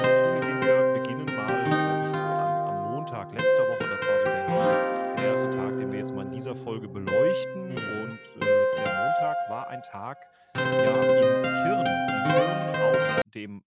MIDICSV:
0, 0, Header, 1, 2, 480
1, 0, Start_track
1, 0, Tempo, 863309
1, 1888, Time_signature, 4, 2, 24, 8
1, 2380, Tempo, 933126
1, 3820, Tempo, 882353
1, 4780, Tempo, 852273
1, 7243, End_track
2, 0, Start_track
2, 0, Title_t, "Guzheng"
2, 0, Program_c, 0, 107
2, 0, Note_on_c, 0, 48, 54
2, 0, Note_on_c, 0, 51, 57
2, 0, Note_on_c, 0, 63, 83
2, 0, Note_on_c, 0, 65, 69
2, 0, Note_on_c, 0, 67, 75
2, 0, Note_on_c, 0, 75, 86
2, 20, Note_on_c, 0, 72, 103
2, 233, Note_on_c, 0, 70, 94
2, 253, Note_off_c, 0, 67, 0
2, 342, Note_off_c, 0, 72, 0
2, 344, Note_on_c, 0, 72, 91
2, 448, Note_off_c, 0, 51, 0
2, 565, Note_off_c, 0, 63, 0
2, 695, Note_off_c, 0, 65, 0
2, 706, Note_off_c, 0, 70, 0
2, 709, Note_on_c, 0, 70, 89
2, 824, Note_on_c, 0, 67, 75
2, 918, Note_on_c, 0, 51, 50
2, 928, Note_off_c, 0, 48, 0
2, 947, Note_off_c, 0, 75, 0
2, 951, Note_on_c, 0, 63, 84
2, 1187, Note_on_c, 0, 65, 64
2, 1444, Note_off_c, 0, 72, 0
2, 1883, Note_on_c, 0, 72, 87
2, 1890, Note_off_c, 0, 70, 0
2, 2115, Note_on_c, 0, 70, 81
2, 2132, Note_off_c, 0, 67, 0
2, 2232, Note_off_c, 0, 72, 0
2, 2234, Note_on_c, 0, 72, 69
2, 2366, Note_on_c, 0, 67, 73
2, 2372, Note_off_c, 0, 51, 0
2, 2452, Note_off_c, 0, 63, 0
2, 2480, Note_on_c, 0, 53, 34
2, 2495, Note_on_c, 0, 55, 38
2, 2523, Note_on_c, 0, 58, 38
2, 2542, Note_on_c, 0, 60, 38
2, 2561, Note_on_c, 0, 63, 42
2, 2575, Note_off_c, 0, 65, 0
2, 2577, Note_on_c, 0, 65, 44
2, 2590, Note_off_c, 0, 67, 0
2, 2592, Note_off_c, 0, 53, 0
2, 2592, Note_on_c, 0, 67, 52
2, 2604, Note_off_c, 0, 70, 0
2, 2606, Note_on_c, 0, 70, 66
2, 2608, Note_off_c, 0, 55, 0
2, 2836, Note_off_c, 0, 72, 0
2, 2838, Note_on_c, 0, 72, 71
2, 2841, Note_on_c, 0, 48, 43
2, 3699, Note_off_c, 0, 70, 0
2, 3802, Note_off_c, 0, 67, 0
2, 3814, Note_off_c, 0, 72, 0
2, 3816, Note_on_c, 0, 72, 70
2, 3879, Note_off_c, 0, 65, 0
2, 3963, Note_off_c, 0, 63, 0
2, 4100, Note_off_c, 0, 60, 0
2, 4195, Note_on_c, 0, 70, 66
2, 4200, Note_off_c, 0, 58, 0
2, 4296, Note_off_c, 0, 48, 0
2, 4544, Note_off_c, 0, 72, 0
2, 4546, Note_on_c, 0, 72, 82
2, 4714, Note_on_c, 0, 84, 42
2, 4737, Note_on_c, 0, 82, 38
2, 4744, Note_on_c, 0, 79, 47
2, 4785, Note_on_c, 0, 77, 98
2, 5370, Note_off_c, 0, 70, 0
2, 5447, Note_off_c, 0, 84, 0
2, 5525, Note_off_c, 0, 82, 0
2, 5617, Note_off_c, 0, 79, 0
2, 5652, Note_off_c, 0, 72, 0
2, 5723, Note_off_c, 0, 77, 0
2, 5740, Note_on_c, 0, 48, 56
2, 5757, Note_on_c, 0, 72, 91
2, 5795, Note_off_c, 0, 72, 0
2, 5797, Note_on_c, 0, 72, 70
2, 5834, Note_off_c, 0, 72, 0
2, 5836, Note_on_c, 0, 72, 69
2, 5872, Note_off_c, 0, 72, 0
2, 5874, Note_on_c, 0, 72, 68
2, 5916, Note_off_c, 0, 72, 0
2, 5918, Note_on_c, 0, 72, 76
2, 5960, Note_off_c, 0, 72, 0
2, 5962, Note_on_c, 0, 72, 66
2, 6003, Note_off_c, 0, 72, 0
2, 6005, Note_on_c, 0, 72, 84
2, 6043, Note_off_c, 0, 72, 0
2, 6045, Note_on_c, 0, 72, 68
2, 6119, Note_on_c, 0, 75, 75
2, 6240, Note_on_c, 0, 77, 93
2, 6475, Note_on_c, 0, 79, 99
2, 6600, Note_off_c, 0, 77, 0
2, 6603, Note_on_c, 0, 77, 92
2, 6697, Note_on_c, 0, 51, 58
2, 6707, Note_off_c, 0, 48, 0
2, 6720, Note_off_c, 0, 75, 0
2, 6722, Note_on_c, 0, 75, 96
2, 6971, Note_off_c, 0, 72, 0
2, 6973, Note_on_c, 0, 72, 81
2, 7084, Note_on_c, 0, 70, 83
2, 7090, Note_on_c, 0, 84, 40
2, 7118, Note_on_c, 0, 82, 43
2, 7128, Note_off_c, 0, 79, 0
2, 7130, Note_on_c, 0, 79, 50
2, 7143, Note_off_c, 0, 77, 0
2, 7146, Note_on_c, 0, 77, 50
2, 7166, Note_off_c, 0, 75, 0
2, 7168, Note_on_c, 0, 75, 58
2, 7178, Note_off_c, 0, 72, 0
2, 7181, Note_on_c, 0, 72, 59
2, 7216, Note_off_c, 0, 70, 0
2, 7218, Note_on_c, 0, 70, 105
2, 7243, Note_off_c, 0, 51, 0
2, 7243, Note_off_c, 0, 70, 0
2, 7243, Note_off_c, 0, 72, 0
2, 7243, Note_off_c, 0, 75, 0
2, 7243, Note_off_c, 0, 77, 0
2, 7243, Note_off_c, 0, 79, 0
2, 7243, Note_off_c, 0, 82, 0
2, 7243, Note_off_c, 0, 84, 0
2, 7243, End_track
0, 0, End_of_file